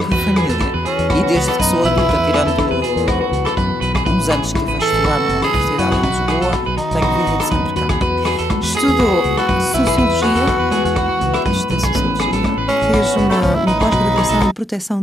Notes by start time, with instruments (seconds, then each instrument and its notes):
Already playing: nylon-string guitar D#3
0.00 cross-stick, low agogo
0.11 fingered electric bass E2, nylon-string guitar E2 B3 F#4, clean electric guitar B4, kick, crash
0.36 nylon-string guitar F#4, clean electric guitar G#4, cross-stick, closed hi-hat, low agogo
0.49 fingered electric bass E2, clean electric guitar A4, closed hi-hat
0.60 nylon-string guitar F#4, kick, cross-stick, closed hi-hat, low agogo
0.74 fingered electric bass E2, clean electric guitar B4
0.85 nylon-string guitar E3, tenor saxophone C#4, clean electric guitar G#4, closed hi-hat
0.99 fingered electric bass E2, closed hi-hat
1.10 nylon-string guitar B3, clean electric guitar F#4, kick, cross-stick, closed hi-hat, low agogo
1.23 clean electric guitar F#4
1.35 fingered electric bass C#2, tenor saxophone B3, nylon-string guitar F#4, closed hi-hat
1.48 clean electric guitar A4, cross-stick, closed hi-hat, low agogo
1.59 fingered electric bass F#2, nylon-string guitar B2, tenor saxophone D#4, clean electric guitar B4, kick, closed hi-hat
1.84 fingered electric bass B1, nylon-string guitar B3, tenor saxophone E4, clean electric guitar B4, closed hi-hat
1.97 clean electric guitar G#4, kick, cross-stick, closed hi-hat, low agogo
2.08 nylon-string guitar E2, fingered electric bass E2, clean electric guitar B4, kick, closed hi-hat
2.33 nylon-string guitar B3, clean electric guitar G#4, cross-stick, closed hi-hat, low agogo
2.47 fingered electric bass E2, clean electric guitar A4, closed hi-hat
2.57 nylon-string guitar B3, kick, cross-stick, closed hi-hat, low agogo
2.71 fingered electric bass E2, clean electric guitar B4
2.81 nylon-string guitar E3, clean electric guitar G#4, closed hi-hat
2.96 fingered electric bass E2, closed hi-hat
3.07 nylon-string guitar B3, clean electric guitar F#4, kick, cross-stick, closed hi-hat, low agogo
3.21 clean electric guitar F#4
3.31 fingered electric bass C#2, nylon-string guitar F#4, closed hi-hat
3.45 clean electric guitar A4, cross-stick, closed hi-hat, low agogo
3.57 fingered electric bass F#2, nylon-string guitar B2, clean electric guitar B4, kick, closed hi-hat
3.81 fingered electric bass B1, nylon-string guitar F#4, clean electric guitar B4, closed hi-hat
3.95 clean electric guitar G#4, kick, cross-stick, closed hi-hat, low agogo
4.05 fingered electric bass A1, nylon-string guitar A2 B3 C#4 E4, clean electric guitar B4, kick, closed hi-hat
4.30 nylon-string guitar C#4, clean electric guitar G#4, cross-stick, closed hi-hat, low agogo
4.44 fingered electric bass A1, closed hi-hat
4.54 nylon-string guitar E4, kick, cross-stick, closed hi-hat, low agogo
4.68 fingered electric bass A1, clean electric guitar B4
4.78 nylon-string guitar E3, clean electric guitar G#4, tenor saxophone A4, closed hi-hat
4.93 fingered electric bass A1, closed hi-hat
5.04 nylon-string guitar B3, clean electric guitar F#4, kick, cross-stick, closed hi-hat, low agogo
5.18 clean electric guitar F#4
5.28 fingered electric bass F#1, muted nylon-string guitar stroke, closed hi-hat
5.42 tenor saxophone G#4, clean electric guitar A4, cross-stick, closed hi-hat, low agogo
5.53 fingered electric bass C#2, nylon-string guitar E2, clean electric guitar B4, kick, closed hi-hat
5.78 fingered electric bass F#2, nylon-string guitar E4, tenor saxophone F#4, clean electric guitar B4, closed hi-hat
5.91 clean electric guitar G#4, kick, cross-stick, closed hi-hat, low agogo
6.03 fingered electric bass B1, nylon-string guitar B2 D#4, clean electric guitar B4, muted nylon-string guitar stroke, kick, closed hi-hat
6.28 nylon-string guitar D#4, clean electric guitar G#4, cross-stick, closed hi-hat, low agogo
6.41 fingered electric bass B1, clean electric guitar A4, closed hi-hat
6.52 nylon-string guitar F#4, kick, cross-stick, closed hi-hat, low agogo
6.66 fingered electric bass B1, clean electric guitar B4
6.76 nylon-string guitar D#3, tenor saxophone D#4, muted clean electric guitar stroke, closed hi-hat
6.91 fingered electric bass B1, closed hi-hat
7.02 nylon-string guitar B3, clean electric guitar F#4, kick, cross-stick, closed hi-hat, low agogo
7.15 clean electric guitar F#4
7.27 fingered electric bass G#1, nylon-string guitar D#4, closed hi-hat
7.40 clean electric guitar A4, cross-stick, closed hi-hat, low agogo
7.51 fingered electric bass D#2, nylon-string guitar F#2, clean electric guitar B4, kick, closed hi-hat
7.76 fingered electric bass D#2, nylon-string guitar F#4, clean electric guitar B4, closed hi-hat
7.89 clean electric guitar G#4, kick, cross-stick, closed hi-hat, low agogo
8.00 nylon-string guitar E2 B3 F#4, fingered electric bass E2, clean electric guitar B4, kick, closed hi-hat, muted conga
8.25 nylon-string guitar F#4, clean electric guitar G#4, cross-stick, closed hi-hat, low agogo
8.38 fingered electric bass E2, clean electric guitar A4, closed hi-hat
8.50 nylon-string guitar F#4, kick, cross-stick, closed hi-hat, muted conga, high conga, low agogo
8.63 fingered electric bass E2, clean electric guitar B4
8.74 nylon-string guitar E3, clean electric guitar G#4, tenor saxophone G#4, closed hi-hat
8.88 fingered electric bass E2, closed hi-hat
8.99 nylon-string guitar B3, clean electric guitar F#4, kick, cross-stick, closed hi-hat, muted conga, low agogo
9.13 clean electric guitar F#4
9.24 fingered electric bass C#2, nylon-string guitar F#4, closed hi-hat, muted conga, high conga
9.37 tenor saxophone F#4, clean electric guitar A4, cross-stick, closed hi-hat, low agogo
9.48 fingered electric bass F#2, nylon-string guitar B2, clean electric guitar B4, kick, closed hi-hat, high conga
9.73 fingered electric bass B1, nylon-string guitar B3, tenor saxophone E4, clean electric guitar B4, closed hi-hat
9.86 clean electric guitar G#4, kick, cross-stick, closed hi-hat, low agogo
9.97 nylon-string guitar E2 B3, fingered electric bass E2, clean electric guitar B4, kick, closed hi-hat, muted conga
10.22 nylon-string guitar B3, tenor saxophone F#4, clean electric guitar G#4, cross-stick, closed hi-hat, low agogo
10.35 fingered electric bass E2, clean electric guitar A4, closed hi-hat
10.47 nylon-string guitar B3, kick, cross-stick, closed hi-hat, muted conga, low agogo
10.59 fingered electric bass E2, clean electric guitar B4
10.71 nylon-string guitar E3, clean electric guitar G#4, closed hi-hat, high conga
10.85 fingered electric bass E2, tenor saxophone F#4, closed hi-hat
10.96 clean electric guitar F#4, muted nylon-string guitar stroke, kick, cross-stick, closed hi-hat, low agogo
11.09 clean electric guitar F#4
11.20 fingered electric bass C#2, nylon-string guitar B3, closed hi-hat, muted conga, low conga
11.34 clean electric guitar E5, cross-stick, closed hi-hat, low agogo
11.44 nylon-string guitar F#2, fingered electric bass F#2, clean electric guitar B4, kick, closed hi-hat, high conga
11.69 fingered electric bass B1, nylon-string guitar G#2, clean electric guitar B4, closed hi-hat, high conga, low conga
11.83 clean electric guitar G#4, kick, cross-stick, closed hi-hat, low agogo
11.93 fingered electric bass A1, nylon-string guitar A2 B3 C#4, clean electric guitar B4, kick, closed hi-hat, muted conga
12.19 nylon-string guitar C#4, clean electric guitar G#4, cross-stick, closed hi-hat, low agogo
12.33 fingered electric bass A1, clean electric guitar A4, closed hi-hat
12.43 nylon-string guitar C#4, kick, cross-stick, closed hi-hat, muted conga, high conga, low agogo
12.57 fingered electric bass A1, clean electric guitar B4
12.68 tenor saxophone C#4, clean electric guitar G#4, muted nylon-string guitar stroke, closed hi-hat
12.82 fingered electric bass A1, closed hi-hat
12.93 nylon-string guitar B3, clean electric guitar F#4, kick, cross-stick, closed hi-hat, muted conga, low agogo
13.06 clean electric guitar F#4
13.16 fingered electric bass F#1, tenor saxophone B3, nylon-string guitar C#4, closed hi-hat, muted conga, high conga
13.29 tenor saxophone A3, clean electric guitar A4, cross-stick, closed hi-hat, low agogo
13.41 fingered electric bass C#2, nylon-string guitar G#2, tenor saxophone C#4, muted clean electric guitar stroke, kick, closed hi-hat, high conga
13.54 tenor saxophone E4
13.67 fingered electric bass A1, nylon-string guitar A2, tenor saxophone D#4, clean electric guitar B4, closed hi-hat
13.80 clean electric guitar G#4, kick, cross-stick, closed hi-hat, low agogo
13.91 fingered electric bass B1, nylon-string guitar B2 B3 D#4 F#4, clean electric guitar B4, kick, closed hi-hat, muted conga
14.16 nylon-string guitar D#4, clean electric guitar G#4, cross-stick, closed hi-hat, low agogo
14.29 fingered electric bass B1, clean electric guitar A4, closed hi-hat
14.41 nylon-string guitar F#4, kick, cross-stick, closed hi-hat, muted conga, low agogo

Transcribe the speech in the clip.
com a família. E desde que sou adulta, tirando uns anos que estive a estudar numa universidade em Lisboa, tenho vivido sempre cá. Estudou Sociologia Estudei Sociologia. Fez uma, uma pós-graduação em Proteção